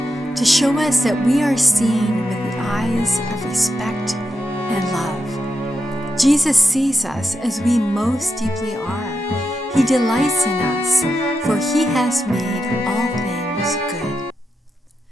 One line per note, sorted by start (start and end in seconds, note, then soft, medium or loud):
0.00 0.89 D3 medium
0.00 1.72 B3 medium
0.00 0.27 F#4 loud
0.07 1.70 B3 medium
0.26 0.47 D4 medium
0.45 0.87 E4 medium
0.86 1.71 C#3 medium
0.86 1.69 D4 medium
1.70 3.41 B2 medium
1.70 2.13 G#3 medium
1.70 2.14 G#3 medium
1.70 3.00 B3 loud
2.12 2.55 F#3 medium
2.12 2.56 F#3 medium
2.54 3.00 E3 medium
2.54 3.44 F#3 medium
2.99 3.44 D3 medium
2.99 3.42 G#4 loud
3.41 4.35 B2 medium
3.41 4.33 G#3 medium
3.41 3.89 B3 medium
3.41 4.32 F#4 medium
3.88 4.34 D4 medium
4.32 6.94 C#3 medium
4.32 6.90 G#3 medium
4.32 5.18 C#4 medium
4.32 5.29 F#4 loud
5.27 5.78 C#4 medium
5.27 6.68 F4 medium
5.77 6.23 D4 medium
6.22 6.70 C#4 medium
6.68 7.14 B3 medium
7.14 7.22 F#2 medium
7.14 7.61 A3 medium
7.14 7.23 A3 medium
7.14 8.24 C#4 loud
7.59 7.67 F#2 medium
7.59 8.02 G#3 medium
7.59 7.67 A3 medium
8.01 8.11 F#2 medium
8.01 8.86 A3 medium
8.01 8.11 A3 soft
8.23 8.41 F#4 medium
8.42 8.52 F#2 medium
8.42 8.52 A3 medium
8.42 8.87 A4 medium
8.85 8.94 F#2 medium
8.85 8.96 A3 medium
8.85 9.32 B3 medium
8.85 9.72 G#4 loud
9.30 9.38 F#2 medium
9.30 9.38 A3 medium
9.30 9.77 C#4 medium
9.73 9.82 D3 medium
9.73 9.82 B3 medium
9.73 10.60 D4 loud
9.73 11.03 F#4 loud
10.16 10.24 D3 medium
10.16 10.24 B3 medium
10.60 10.68 D3 medium
10.60 10.68 B3 medium
10.60 11.05 B3 medium
11.02 11.10 D3 medium
11.02 11.10 B3 medium
11.02 11.49 D4 loud
11.02 11.46 E4 loud
11.44 11.52 D3 medium
11.44 11.52 B3 medium
11.44 12.28 B3 medium
11.44 12.09 D4 loud
11.85 11.95 D3 medium
11.85 11.93 B3 medium
12.07 12.29 C#4 loud
12.28 12.37 B2 medium
12.28 12.72 G#3 medium
12.28 12.36 A3 medium
12.28 13.57 B3 loud
12.70 12.79 B2 medium
12.70 13.14 F#3 medium
12.70 12.78 A3 medium
13.12 13.21 B2 medium
13.12 13.22 G#3 medium
13.12 14.03 D4 loud
13.56 13.65 B2 medium
13.56 13.64 G#3 medium
13.56 14.04 G#4 loud
14.01 14.10 C#3 medium
14.01 14.10 G#3 medium
14.01 14.30 C#4 medium
14.01 14.30 F4 loud